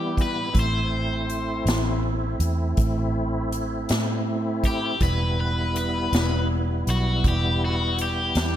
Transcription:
Already playing: fingered electric bass E3, tonewheel organ G3 B3 E4, overdriven electric guitar G4
0.17 kick, closed hi-hat
0.22 overdriven electric guitar B4
0.53 fingered electric bass A1, tonewheel organ A3 C4 E4, kick, closed hi-hat
0.60 overdriven electric guitar C5
1.30 closed hi-hat
1.66 fingered electric bass A1, snare, closed hi-hat
2.40 fingered electric bass E2, closed hi-hat
2.77 fingered electric bass A1, kick, closed hi-hat
3.52 closed hi-hat
3.89 fingered electric bass A2, snare, closed hi-hat
4.64 overdriven electric guitar G4, kick, closed hi-hat
5.00 fingered electric bass E1, tonewheel organ G3 B3 E4, overdriven electric guitar B4, kick, closed hi-hat
5.41 overdriven electric guitar B4
5.76 overdriven electric guitar B4, closed hi-hat
6.12 fingered electric bass E1, snare, closed hi-hat
6.87 fingered electric bass B1, overdriven electric guitar F#4, closed hi-hat
7.24 fingered electric bass E1, overdriven electric guitar G4, kick, closed hi-hat
7.65 overdriven electric guitar F#4
7.99 overdriven electric guitar G4, closed hi-hat
8.35 fingered electric bass E2, snare, closed hi-hat

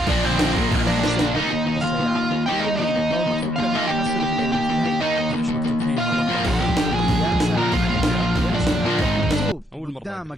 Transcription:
0.07 picked electric bass A#1, overdriven electric guitar A#2 F3 A#3, distorted electric guitar A#2 F3 A#3 D4, lead electric guitar D4 D5, kick, crash
0.23 picked electric bass A#1, distorted electric guitar A#2 F3 A#3 D4, lead electric guitar C4 C5, crash
0.39 picked electric bass A#1, distorted electric guitar A#2 F3 A#3 D4, snare, crash
0.55 picked electric bass A#1, distorted electric guitar A#2 F3 A#3 D4, overdriven electric guitar A#2 F3 A#3, kick, crash
0.71 picked electric bass A#1, distorted electric guitar A#2 F3 A#3 D4, kick, crash
0.87 picked electric bass A#1, distorted electric guitar A#2 F3 A#3 D4, lead electric guitar D4 D5, crash
1.02 picked electric bass A#1, overdriven electric guitar A#2 F3 A#3, distorted electric guitar A#2 F3 A#3 D4, snare
1.19 distorted electric guitar A#2 F3 A#3 D4, snare
1.35 overdriven electric guitar D#3 A#3 D#4, lead electric guitar D#4 D#5
1.51 overdriven electric guitar D#3 A#3
1.67 overdriven electric guitar D#3 A#3
1.81 overdriven electric guitar D#3 A#3, lead electric guitar F4 F5
2.00 overdriven electric guitar D#3 A#3
2.15 overdriven electric guitar D#3 A#3
2.31 overdriven electric guitar D#3 A#3
2.46 overdriven electric guitar D#3 A#3 D#4, lead electric guitar G4 G5
2.60 overdriven electric guitar D#3 A#3, lead electric guitar D#4 D#5
2.77 overdriven electric guitar D#3 A#3, lead electric guitar D#4 D#5
2.96 overdriven electric guitar D#3 A#3
3.11 overdriven electric guitar D#3 A#3
3.27 overdriven electric guitar D#3 A#3
3.42 overdriven electric guitar D#3 A#3
3.56 overdriven electric guitar D#3 A#3, lead electric guitar F4 F5
3.75 overdriven electric guitar D#3 A#3 D#4
3.87 overdriven electric guitar D#3 A#3, lead electric guitar G4 G5
4.06 overdriven electric guitar D#3 A#3
4.20 overdriven electric guitar D#3 A#3, lead electric guitar G4 G5
4.38 overdriven electric guitar D#3 A#3
4.52 overdriven electric guitar D#3 A#3, lead electric guitar G4 G5
4.70 overdriven electric guitar D#3 A#3
4.86 overdriven electric guitar D#3 A#3
5.00 overdriven electric guitar D#3 A#3 D#4, lead electric guitar D#4 D#5
5.18 overdriven electric guitar D#3 A#3
5.33 overdriven electric guitar D#3 A#3
5.50 overdriven electric guitar D#3 A#3
5.66 overdriven electric guitar D#3 A#3
5.82 overdriven electric guitar D#3 A#3
5.97 overdriven electric guitar D#3 A#3, lead electric guitar F4 F5
6.14 overdriven electric guitar D#3 A#3
6.29 overdriven electric guitar A#2 F3 A#3
6.45 picked electric bass A#1, distorted electric guitar A#2 D3 F3 A#3 D4, overdriven electric guitar A#2 F3, lead electric guitar G4 G5, kick, crash
6.61 picked electric bass A#1, overdriven electric guitar A#2 F3
6.68 kick
6.77 picked electric bass A#1, overdriven electric guitar A#2 F3, snare, open hi-hat
6.93 picked electric bass A#1, overdriven electric guitar A#2 F3, lead electric guitar G#4 G#5
7.08 picked electric bass A#1, overdriven electric guitar A#2 F3, kick, open hi-hat
7.25 picked electric bass A#1, overdriven electric guitar A#2 F3
7.32 kick
7.40 picked electric bass A#1, overdriven electric guitar A#2 F3, snare, open hi-hat
7.56 overdriven electric guitar A#2 F3 A#3, picked electric bass A#2, distorted electric guitar A#2 D3 F3 A#3 D4, lead electric guitar A#4 A#5
7.72 picked electric bass A#1, distorted electric guitar A#2 D3 F3 A#3 D4, overdriven electric guitar A#2 F3, lead electric guitar F4 F5, kick, open hi-hat
7.88 overdriven electric guitar A#2 F3, lead electric guitar F4 F5
7.96 kick
8.03 picked electric bass A#1, overdriven electric guitar A#2 F3, snare, open hi-hat
8.20 picked electric bass A#1, overdriven electric guitar A#2 F3
8.36 picked electric bass A#1, overdriven electric guitar A#2 F3, kick, open hi-hat
8.52 picked electric bass A#1, overdriven electric guitar A#2 F3, lead electric guitar D4 D5
8.60 kick
8.67 picked electric bass F1, overdriven electric guitar A#2 F3, snare, open hi-hat
8.83 overdriven electric guitar A#2 F3 A#3, picked electric bass A#2, distorted electric guitar A#2 D3 F3 A#3 D4
8.99 picked electric bass G#1, distorted electric guitar G#2 D#3 G#3 C4 D#4, overdriven electric guitar G#2 D#3 G#3, lead electric guitar D#4 D#5, kick, open hi-hat
9.16 picked electric bass G#1, overdriven electric guitar G#2 D#3
9.23 kick
9.31 picked electric bass G#1, overdriven electric guitar G#2 D#3, lead electric guitar D4 D5, snare, open hi-hat
9.47 overdriven electric guitar G#2 D#3

